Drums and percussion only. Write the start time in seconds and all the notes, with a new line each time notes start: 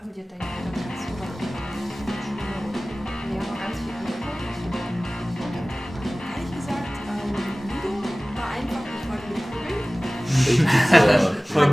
0.42 kick, open hi-hat
0.67 kick
0.75 snare, open hi-hat
1.08 kick, open hi-hat
1.41 snare, open hi-hat
1.58 kick
1.74 open hi-hat
1.99 kick
2.06 snare, open hi-hat
2.39 kick, open hi-hat
2.74 snare, open hi-hat
2.91 kick
3.08 kick, open hi-hat
3.32 kick
3.40 snare, open hi-hat
3.73 kick, open hi-hat
4.07 snare, open hi-hat
4.23 kick
4.39 kick, open hi-hat
4.64 kick
4.72 snare, open hi-hat
5.05 kick, open hi-hat
5.39 snare
5.54 floor tom
5.70 kick, open hi-hat
5.96 kick
6.04 snare, open hi-hat
6.37 kick, open hi-hat
6.69 snare, open hi-hat
6.87 kick
7.04 open hi-hat
7.28 kick
7.36 snare, open hi-hat
7.70 kick, open hi-hat
8.03 snare, open hi-hat
8.20 kick
8.36 kick, open hi-hat
8.62 kick
8.70 snare, open hi-hat
9.03 kick, open hi-hat
9.36 snare, open hi-hat
9.53 kick
9.69 kick, open hi-hat
9.95 kick
10.03 snare, open hi-hat
10.36 kick, open hi-hat
10.71 snare
10.88 snare
11.03 kick, open hi-hat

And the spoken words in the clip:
haben dir deine Eltern ganz oder, oder deine Mitschüler oder, oder Lehrer ganz viel angeboten, was du dann eben genutzt hast? Ähm, ehrlich gesagt, ähm, Judo war einfach, ich wollte mich prügeln. Von